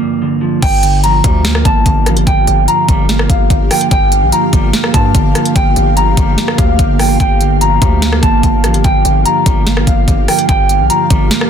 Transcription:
Already playing: clean electric guitar D3 F3 A#3
0.01 clean electric guitar G2
0.22 clean electric guitar D3
0.41 clean electric guitar F3
0.62 808-style bass G1, clean electric guitar G2 G5, ambient pad A#3 G4 F5, kick, closed hi-hat, crash
0.83 clean electric guitar D3, closed hi-hat
1.04 clean electric guitar F3 A#5, closed hi-hat
1.24 808-style bass D2, clean electric guitar G3, kick, closed hi-hat
1.44 clean electric guitar A#3, snare, closed hi-hat
1.55 cross-stick
1.65 808-style bass G1, clean electric guitar G2 A5, kick, closed hi-hat
1.86 808-style bass G1, clean electric guitar D3, kick, closed hi-hat
2.06 808-style bass A1, clean electric guitar F3, cross-stick, closed hi-hat
2.17 808-style bass G1, closed hi-hat
2.27 808-style bass G1, clean electric guitar G2 G5, kick, closed hi-hat
2.47 808-style bass G1, clean electric guitar D3, closed hi-hat
2.68 clean electric guitar F3 A#5, closed hi-hat
2.89 808-style bass G1, clean electric guitar G3, kick, closed hi-hat
3.09 clean electric guitar A#3, snare, closed hi-hat
3.19 cross-stick
3.29 808-style bass G1, clean electric guitar G2 F5, kick, closed hi-hat
3.50 808-style bass G1, clean electric guitar D3, kick, closed hi-hat
3.70 clean electric guitar F3 G5, cross-stick, closed hi-hat, open hi-hat
3.81 closed hi-hat
3.91 808-style bass G1, clean electric guitar G2 G5, kick, closed hi-hat
4.12 clean electric guitar D3, closed hi-hat
4.22 808-style bass A#1
4.32 clean electric guitar F3 A#5, closed hi-hat
4.53 808-style bass G1, clean electric guitar G3, kick, closed hi-hat
4.73 clean electric guitar A#3, snare, closed hi-hat
4.84 cross-stick
4.94 clean electric guitar G2 A5, 808-style bass G2, kick, closed hi-hat
5.15 808-style bass G1, clean electric guitar D3, kick, closed hi-hat
5.35 clean electric guitar F3, cross-stick, closed hi-hat
5.45 closed hi-hat
5.56 808-style bass G1, clean electric guitar G2 G5, kick, closed hi-hat
5.76 808-style bass G1, clean electric guitar D3, closed hi-hat
5.96 clean electric guitar F3 A#5, closed hi-hat
6.17 808-style bass G1, clean electric guitar G3, kick, closed hi-hat
6.38 clean electric guitar A#3, snare, closed hi-hat
6.48 cross-stick
6.58 808-style bass D2, clean electric guitar G2 F5, kick, closed hi-hat
6.79 808-style bass G1, clean electric guitar D3, kick, closed hi-hat
6.99 clean electric guitar F3 G5, cross-stick, open hi-hat
7.20 808-style bass G1, clean electric guitar G2 G5, kick, closed hi-hat
7.41 clean electric guitar D3, closed hi-hat
7.61 clean electric guitar F3 A#5, closed hi-hat
7.82 808-style bass D2, clean electric guitar G3, kick, closed hi-hat
8.02 clean electric guitar A#3, snare, closed hi-hat
8.12 cross-stick
8.23 808-style bass G1, clean electric guitar G2 A5, kick, closed hi-hat
8.43 808-style bass G1, clean electric guitar D3, kick, closed hi-hat
8.63 808-style bass A1, clean electric guitar F3, cross-stick, closed hi-hat
8.74 808-style bass G1, closed hi-hat
8.84 808-style bass G1, clean electric guitar G2 G5, kick, closed hi-hat
9.05 808-style bass G1, clean electric guitar D3, closed hi-hat
9.25 clean electric guitar F3 A#5, closed hi-hat
9.46 808-style bass G1, clean electric guitar G3, kick, closed hi-hat
9.67 clean electric guitar A#3, snare, closed hi-hat
9.77 cross-stick
9.87 808-style bass G1, clean electric guitar G2 F5, kick, closed hi-hat
10.08 808-style bass G1, clean electric guitar D3, kick, closed hi-hat
10.28 clean electric guitar F3 G5, cross-stick, closed hi-hat, open hi-hat
10.39 closed hi-hat
10.49 808-style bass G1, clean electric guitar G2 G5, ambient pad A#3 G4 F5, kick, closed hi-hat
10.69 clean electric guitar D3, closed hi-hat
10.80 808-style bass A#1
10.90 clean electric guitar F3 A#5, closed hi-hat
11.10 808-style bass G1, clean electric guitar G3, kick, closed hi-hat
11.31 clean electric guitar A#3, snare, closed hi-hat
11.41 cross-stick

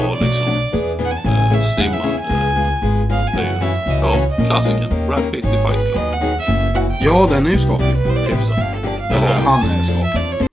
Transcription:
Already playing: upright bass B1, violin C#5
0.13 violin D5
0.20 upright bass B1, steel-string acoustic guitar B2 F#3 A3 D4 F#4
0.46 steel-string acoustic guitar B2 F#3 A3 D4 F#4
0.72 upright bass E2, steel-string acoustic guitar E3 B3 D4 G#4
0.99 steel-string acoustic guitar E3 B3 D4 G#4
1.04 violin F#5
1.11 violin G#5
1.17 violin A5
1.24 upright bass A1, steel-string acoustic guitar C#3 E3 A3 C#4 G#4
1.28 violin G#5
1.50 steel-string acoustic guitar C#3 E3 A3 C#4 G#4, violin E5
1.77 upright bass E2, steel-string acoustic guitar C#3 E3 A3 C#4 G#4, violin F#5
1.93 violin E5
2.03 steel-string acoustic guitar C#3 E3 A3 C#4 G#4
2.20 violin G#5
2.29 upright bass C#2, steel-string acoustic guitar C#3 G#3 B3 F4 G#4
2.55 steel-string acoustic guitar C#3 G#3 B3 F4 G#4
2.82 upright bass G#1, steel-string acoustic guitar C#3 G#3 B3 F4 G#4
3.09 steel-string acoustic guitar C#3 G#3 B3 F4 G#4, violin F5
3.27 violin G#5
3.33 upright bass F#2, steel-string acoustic guitar C#3 E3 A3 C#4 F#4
3.37 violin F#5
3.61 steel-string acoustic guitar C#3 E3 A3 C#4 F#4, violin E5
3.86 upright bass C#2, steel-string acoustic guitar C#3 E3 A3 C#4 F#4
3.90 violin D#5
4.05 violin C#5
4.12 steel-string acoustic guitar C#3 E3 A3 C#4 F#4
4.31 violin D#5
4.38 upright bass A#1, steel-string acoustic guitar F3 G#3 C#4 F4 A#4
4.64 steel-string acoustic guitar F3 G#3 C#4 F4 A#4
4.90 upright bass D#2, steel-string acoustic guitar D#3 A#3 C#4 G4 A#4
5.16 steel-string acoustic guitar D#3 A#3 C#4 G4 A#4
5.42 upright bass G#1, steel-string acoustic guitar D#3 F#3 B3 D#4 G#4, violin C#5
5.68 steel-string acoustic guitar D#3 F#3 B3 D#4 G#4, violin B4
5.94 upright bass D#2, steel-string acoustic guitar D#3 F#3 B3 D#4 G#4, violin D#5
6.13 violin F#5
6.21 steel-string acoustic guitar D#3 F#3 B3 D#4 G#4
6.39 violin E5
6.47 upright bass F#1, steel-string acoustic guitar C#3 E3 A3 C#4 F#4
6.74 steel-string acoustic guitar C#3 E3 A3 C#4 F#4, violin F#5
6.91 violin G5
7.00 upright bass G1, steel-string acoustic guitar D3 F3 B3 D4 G4
7.27 steel-string acoustic guitar D3 F3 B3 D4 G4
7.52 upright bass C2, steel-string acoustic guitar C3 G3 B3 E4 G4
7.79 upright bass C2, steel-string acoustic guitar C3 G3 B3 E4 G4, violin D5
7.97 violin B4
8.05 upright bass B1, steel-string acoustic guitar C3 G3 B3 E4 G4
8.09 violin C5
8.16 violin D5
8.26 violin C5
8.31 upright bass A1, steel-string acoustic guitar C3 G3 B3 E4 G4, violin B4
8.50 violin E5
8.57 upright bass G1, steel-string acoustic guitar D3 F3 A#3 D4 G4
8.61 violin F5
8.75 violin A4
8.83 steel-string acoustic guitar D3 F3 A#3 D4 G4, violin D5
9.00 violin F5
9.09 upright bass C2, steel-string acoustic guitar C3 G3 A#3 E4 G4, violin E5
9.25 violin F5
9.36 steel-string acoustic guitar C3 G3 A#3 E4 G4, violin G5
9.52 violin G#5
9.62 upright bass F2, steel-string acoustic guitar F3 C4 D4 A4, violin A5
9.88 steel-string acoustic guitar F3 C4 D4 A4
10.04 violin E5
10.14 upright bass E2, steel-string acoustic guitar F3 C4 D4 A4, violin D5
10.32 violin C#5
10.40 upright bass F2, steel-string acoustic guitar F3 C4 D4 A4, violin C5

